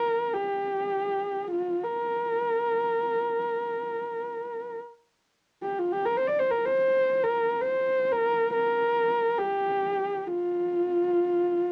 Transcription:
horsehead fiddle
Already playing: A#4
0.34 G4
1.51 F4
1.84 A#4
5.62 G4
5.78 F4
5.92 G4
6.05 A#4
6.17 C5
6.27 D5
6.39 C5
6.51 A#4
6.66 C5
7.23 A#4
7.61 C5
8.12 A#4
8.53 A#4
9.38 G4
10.27 F4

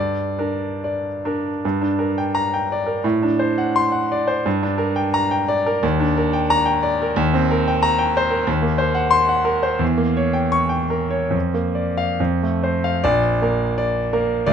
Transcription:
grand piano
Already playing: G2 D5
0.39 D4 A#4
0.84 D5
1.25 D4 A#4
1.65 G2
1.81 D4
1.99 A#4
2.18 G5
2.35 A#5
2.54 G5
2.72 D5
2.86 A#4
3.04 A2
3.23 D4
3.39 C5
3.58 F#5
3.76 C6
3.92 F#5
4.12 D5
4.27 C5
4.46 G2
4.63 D4
4.78 A#4
4.96 G5
5.14 A#5
5.31 G5
5.48 D5
5.66 A#4
5.83 D#2
6.00 D4
6.17 A#4
6.33 G5
6.50 A#5
6.66 G5
6.83 D5
7.02 A#4
7.16 D#2
7.34 C4
7.51 A#4
7.68 G5
7.83 A#5
7.99 G5
8.17 C5
8.30 A#4
8.47 D#2
8.62 A#3
8.78 C5
8.95 F#5
9.11 C6
9.29 F#5
9.45 A#4
9.63 C5
9.79 E2
9.97 A#3
10.17 C#5
10.33 G5
10.52 C#6
10.69 G5
10.90 A#4
11.11 C#5
11.31 F2
11.54 A#3
11.75 D5
11.98 F5
12.20 F2
12.43 A3
12.63 C5
12.84 F5
13.04 A#1 D5
13.42 A#3 A#4
13.78 D5
14.13 A#3 A#4
14.46 D2 D5

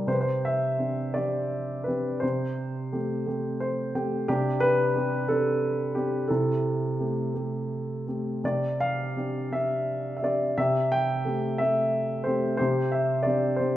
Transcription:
grand piano
0.07 C3 G4 C5
0.12 B4
0.21 C5
0.45 E5
0.79 C4 D4 G4
1.14 C4 D4 G4 D5
1.84 B4
1.88 C4 D4 G4
2.20 C3 G4 C5
2.92 A3 C4 G4
3.26 A3 C4 G4
3.60 C5
3.95 A3 C4 G4 G5
4.28 C3 D4 G4
4.60 B4
4.96 C4 D4 G4
5.28 C4 D4 G4 A4
5.95 C4 D4 G4
6.28 C3 E4 A4
6.99 A3 C4 G4
7.34 A3 C4 G4
8.07 A3 C4 G4
8.44 C3 G4 D5
8.80 F5
9.17 C4 D4 G4
9.52 C4 D4 G4 E5
10.17 E5
10.22 C4 D4 G4 D5
10.58 C3 G4 E5
10.92 G5
11.25 A3 C4 G4
11.58 A3 C4 G4 E5
12.24 A3 C4 G4 C5
12.57 C3 G4 C5
12.92 E5
13.23 C4 D5
13.27 D4 G4
13.56 C4 C5
13.60 D4 G4

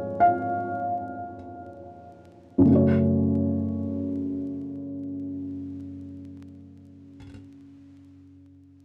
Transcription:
felt piano
Already playing: F2 F3 G#3 C#5 F5
0.20 F5
2.58 F#2 C#3
2.65 A3 C#4
2.72 F#4 C#5

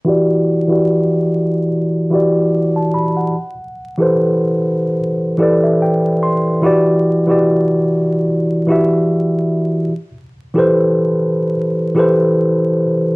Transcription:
tine electric piano
0.05 E3 E4 F#4 G4
0.09 D5
0.68 E3 E4 F#4 G4
0.73 D5
2.10 E3 E4 F#4 G4
2.15 D5
2.76 A5
2.94 B5
3.17 F#5
3.97 E3 E4 G4 A4 B4
4.02 C5
5.38 E3 E4 G4 A4 B4 D5
5.43 D5
5.64 E5
5.82 G5
6.23 C6
6.62 E3 E4 F#4 G4
6.67 D5
7.27 E3 E4 F#4 G4
7.31 D5
8.67 E3 E4 F#4 G4
8.71 E5
10.54 E3 E4 G4 A4
10.58 B4 C5
11.95 E3 E4 G4 A4 B4
11.99 C5

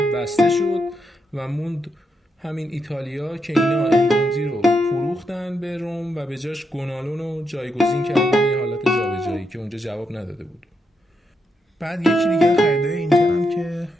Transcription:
hollow-body jazz guitar
Already playing: G#4
0.39 F4
3.56 E4
3.92 F4
4.10 G#4
4.64 F4
7.80 F4
8.17 F#4
8.33 G#4
8.86 F#4
12.06 E4
12.41 F4
12.58 G#4
13.12 F4

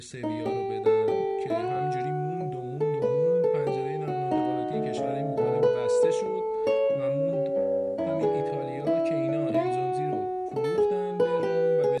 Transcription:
steel-string acoustic guitar
0.23 D#4
0.46 B2 G4
0.86 A4
1.08 F#3 G4
1.50 F#4
1.75 F#2
2.40 F#3
2.80 A4
3.02 B2 B4
3.44 A4
3.67 F#3 G4
4.08 F#4
4.31 F#2 D#4
4.73 A3
4.97 C#3
5.37 B2 A4
5.63 A2 B4
6.03 A4
6.26 E3
6.67 C#5
6.89 E3 C#4
7.33 G4
7.56 G2
7.98 F#2 E4
8.21 E2 E3 D4 G#4
8.85 E3 E4
9.28 D4
9.49 B2
9.54 F#4
10.12 D#4
10.51 F#4
10.56 A4
10.64 A4
10.75 E2 G#4
11.20 B4
11.39 E3 G4
11.84 G#4

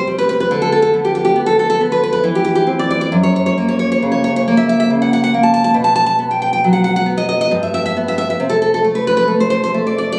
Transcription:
nylon-string guitar
Already playing: C3
0.07 G3
0.18 B4
0.29 B4
0.40 B4
0.51 D3
0.62 A4
0.72 A4
0.82 A4
0.94 B3
1.05 G4
1.15 G4
1.25 G4
1.36 B3
1.46 A4
1.59 A4
1.70 A4
1.81 B3
1.92 B4
2.03 B4
2.13 B4
2.24 E3
2.35 G4
2.45 G4
2.55 G4
2.67 C4
2.79 D5
2.91 D5
3.01 D5
3.12 F#2
3.23 C#5
3.36 C#5
3.46 C#5
3.58 A#3
3.68 C#5
3.79 C#5
3.92 C#5
4.02 C#3
4.12 C#5
4.24 C#5
4.36 C#5
4.48 A#3
4.57 E5
4.69 E5
4.80 E5
4.90 C#3
5.02 F#5
5.13 F#5
5.24 F#5
5.34 A#3
5.43 A5
5.54 A5
5.64 A5
5.74 B2
5.84 A5
5.96 A5
6.06 A5
6.19 B3
6.31 G5
6.42 G5
6.53 G5
6.64 F#3
6.73 F#5
6.84 F#5
6.96 F#5
7.06 B3
7.18 D#5
7.29 D#5
7.41 D#5
7.51 G2
7.63 E5
7.74 E5
7.86 E5
7.97 B3
8.08 E5
8.18 E5
8.30 E5
8.40 C3
8.49 A4
8.62 A4
8.74 A4
8.84 A3
8.95 B4
9.07 B4
9.17 B4
9.28 A3
9.40 C5
9.50 C5
9.64 C5
9.74 A3
9.87 D5
9.98 D5
10.12 D5

